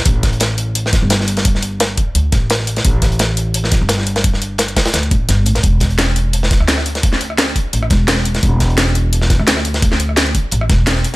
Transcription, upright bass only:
X:1
M:4/4
L:1/16
Q:1/4=172
K:Em
V:1 name="Upright bass" clef=bass
A,,,8- A,,,3 G,,,4- G,,,- | G,,,6 z2 D,,2 A,,,6 | A,,,8- A,,,3 G,,,4- G,,,- | G,,,6 z2 D,,2 A,,,2 G,,,2 A,,,2 |
E,,,8- E,,,3 D,,4- D,,- | D,,6 z2 A,,,2 E,,,6 | E,,,8- E,,,3 D,,4- D,,- | D,,6 z2 A,,,2 E,,,4 z2 |]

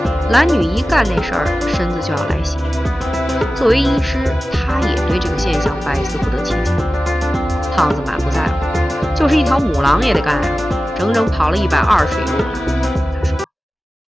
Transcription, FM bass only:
X:1
M:4/4
L:1/16
Q:"Swing 16ths" 1/4=107
K:Ddor
V:1 name="FM bass" clef=bass
D,,6 A,,,8 G,,2 | D,,8 C,,2 C,,2 D,,2 D,, z | D,,6 A,,,6 A,,, z A,,, F,, | D,,8 C,,2 C,,2 D,,2 D,, z |
D,,6 A,,,8 G,,2 | D,,8 C,,2 C,,2 D,,2 D,, z |]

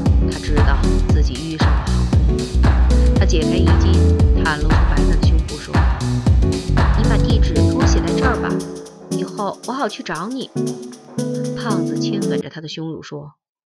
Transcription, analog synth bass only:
X:1
M:4/4
L:1/16
Q:"Swing 16ths" 1/4=116
K:Edor
V:1 name="Analog synth bass" clef=bass
E,,, E,,, z E,,,4 z6 z B,,, z | B,,, B,,, z B,,,4 z2 A,,, z E,,4 z | E,,, E,,, z E,,,4 z6 z B,,, z | F,,, F,,, z F,,,4 z F,,, z F,, z4 C,, |
z16 | z16 |]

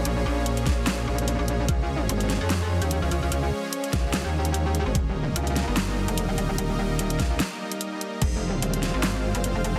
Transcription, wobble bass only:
X:1
M:4/4
L:1/16
Q:"Swing 16ths" 1/4=147
K:Dblyd
V:1 name="Wobble bass" clef=bass
B,,,2 B,,,4 B,,,4 B,,,3 B,,,3 | D,,4 A,,,3 F,,4 E,,2 D,, D,, D,, | D,,2 z4 D,,3 E,,6 A,,, | E,,,4 D,,3 G,,,4 F,,,2 E,,, E,,, E,,, |
E,,,2 E,,,4 D,,2 z8 | F,,,4 E,,,3 A,,,4 G,,,2 F,,, F,,, F,,, |]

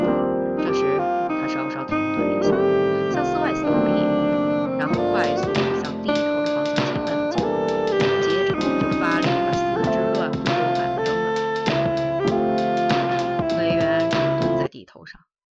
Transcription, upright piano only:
X:1
M:4/4
L:1/8
Q:"Swing 16ths" 1/4=98
K:Dm
V:1 name="Upright piano"
[F,G,B,C]6- [F,G,B,C] [F,G,B,D] | [_E,G,A,C]4 [E,F,^F,A,C]4 | [F,A,B,D]8 | [E,G,B,D]4 [F,G,C_D]4 |
[F,A,Ce]8 | [F,A,CG]6- [F,A,CG] [F,A,CF] |]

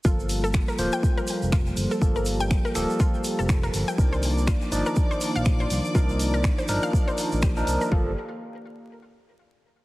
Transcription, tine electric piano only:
X:1
M:4/4
L:1/16
Q:"Swing 16ths" 1/4=122
K:Gm
V:1 name="Tine electric piano"
[F,B,A]6 [F,B,c]8- [F,B,c]2 | [F,B,A]6 [F,B,A]8- [F,B,A]2 | [F,DEB]6 [F,DEd]8- [F,DEd]2 | [F,DEB]6 [F,DEB]6- [F,DEB] [F,DEB]3 |
[F,B,A]2 z12 z2 |]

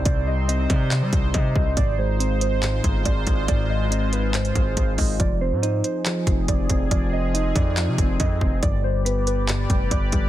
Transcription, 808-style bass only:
X:1
M:4/4
L:1/16
Q:1/4=140
K:Fdor
V:1 name="808-style bass" clef=bass
C,,6 C,3 G, C,,2 C,2 C,,2 | A,,,8- A,,,2 G,,,2 A,,,2 A,,,2 | A,,,8- A,,,2 A,,,2 A,,,2 A,,,2 | F,,,3 A,,3 z4 F,,,2 F,,,2 F,,,2 |
F,,,6 F,,3 C, F,,,2 F,,2 F,,,2 | G,,,8- G,,,2 F,,,2 G,,,2 G,,,2 |]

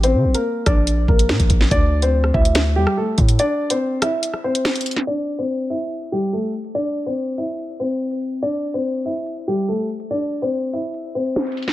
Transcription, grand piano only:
X:1
M:4/4
L:1/16
Q:1/4=143
K:Cmix
V:1 name="Grand piano"
[Cc]3 [B,B]3 [Dd]4 [B,B]6 | [Dd]3 [Cc]3 [Ee]4 [G,G]2 [A,A]2 z2 | [Dd]3 [Cc]3 [Ee]4 [Cc]6 | [Dd]3 [Cc]3 [Ee]4 [G,G]2 [A,A]2 z2 |
[Dd]3 [Cc]3 [Ee]4 [Cc]6 | [Dd]3 [Cc]3 [Ee]4 [G,G]2 [A,A]2 z2 | [Dd]3 [Cc]3 [Ee]4 [Cc]6 |]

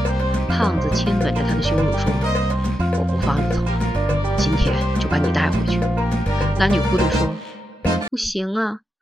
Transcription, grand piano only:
X:1
M:4/4
L:1/8
Q:1/4=208
K:Bb
V:1 name="Grand piano"
[B,Bb] [Ccc']2 [Fff']2 [Ccc']2 [F,Ff] | [F,Ff] [B,Bb]2 [Ddd']2 [G,Gg]2 [B,Bb]- | [B,Bb] [Ccc']2 [Fff']2 [Ccc']2 [F,Ff] | [F,Ff] [B,Bb]2 [Ddd']2 [G,Gg]2 [B,Bb]- |
[B,Bb] [Ccc']2 [Fff']2 [Ccc']2 [F,Ff] | [F,Ff] [B,Bb]2 [Ddd']2 [G,Gg]2 [B,Bb] | [Bce] [Bce] z4 [cef] z |]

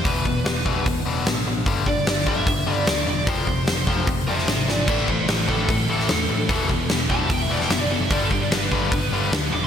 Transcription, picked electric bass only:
X:1
M:4/4
L:1/8
Q:1/4=149
K:Ephr
V:1 name="Picked electric bass" clef=bass
E,,, E,,, E,,, E,,, E,,, E,,, A,,,2 | G,,, G,,, G,,,2 G,,, G,,, D,, E,,, | F,,, F,,, F,,, F,,, F,,, F,,, ^G,,,2 | A,,, A,,, A,,,2 A,,, A,,, E,, A,, |
E,,, E,,, E,,, E,,, E,,, E,,, ^F,,,2 | G,,, G,,, G,,,2 G,,, G,,, D,, E,,, |]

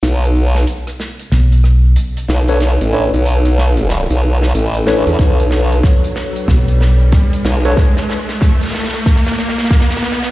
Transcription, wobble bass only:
X:1
M:4/4
L:1/16
Q:"Swing 16ths" 1/4=93
K:Bm
V:1 name="Wobble bass" clef=bass
B,,,4 z8 z2 B,,,2- | B,,, A,,,2 B,,,6 B,,,3 A,,,3 E,, | B,,,4 z8 z2 B,,,2 | z16 |]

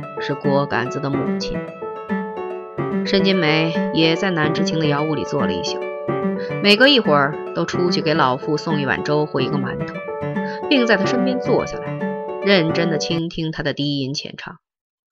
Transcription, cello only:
X:1
M:3/4
L:1/16
Q:1/4=109
K:Amix
V:1 name="Cello" clef=bass
z3 G, z4 C, G, z E, | z3 G, z4 C, G, z E, | z3 G, z4 C, G, z D, | z3 G, z4 C, G, z D, |
z3 G, z4 C, G, z E, | z3 G, z4 C, G, z E, | z2 D, G, z4 C, G, z D, | z2 D, G, z4 C, G, z D, |]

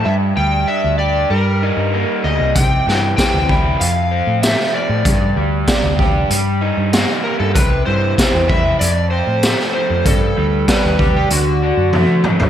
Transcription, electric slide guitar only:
X:1
M:4/4
L:1/16
Q:1/4=96
K:Clyd
V:1 name="Electric slide guitar"
e2 g2 e2 d2 _B6 _e2 | g4 g4 =f4 e2 d2- | d6 z8 _B A | B2 c4 e2 d2 c4 c2 |
A4 B3 G F6 z2 |]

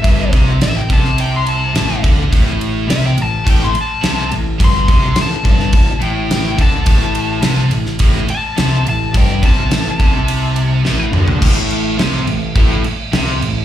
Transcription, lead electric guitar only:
X:1
M:4/4
L:1/16
Q:1/4=106
K:Am
V:1 name="Lead electric guitar"
e2 z2 e g a2 g c' a4 z2 | z4 e g a2 g c' a4 z2 | c'4 a6 g4 a2- | a6 z4 a4 a2 |
g2 a12 z2 | z16 |]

